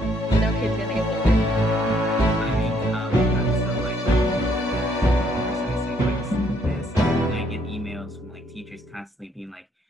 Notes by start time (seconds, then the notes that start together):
Already playing: A2 E3 A3 C#4 E4 A4 C#5
0.00 A1 A3 E4
0.31 A1 A2 A3 E4, taiko
0.62 A1 A2 A3 E4
0.94 A1 A2 A3 E4
1.25 A1 A2 A3 E4, taiko
1.56 A1 A2 A3 E4
1.87 A1 A2 A3 E4
2.19 A1 A2 A3 E4, taiko
2.50 A1 A2 A3 E4
2.81 A1 A2 A3 E4
3.13 B1 F#2 B2 F#3 B3 D4 F#4 B4 D5, taiko
3.43 B1 B2 F#3 D4
3.76 B1 B2 F#3 D4
4.07 B1 B2 F#3 D4, taiko
4.39 B1 B2 F#3 D4
4.72 B1 B2 F#3 D4
5.02 B1 B2 F#3 D4, taiko
5.35 B1 B2 F#3 D4, taiko rim
5.67 B1 B2 F#3 D4
5.99 B1 B2 F#3 D4, taiko mid
6.31 B1 B2 F#3 D4, taiko high
6.64 B1 B2 F#3 D4, taiko low
6.95 E1 E2 B2 G3 B3 E4 G4 B4 E5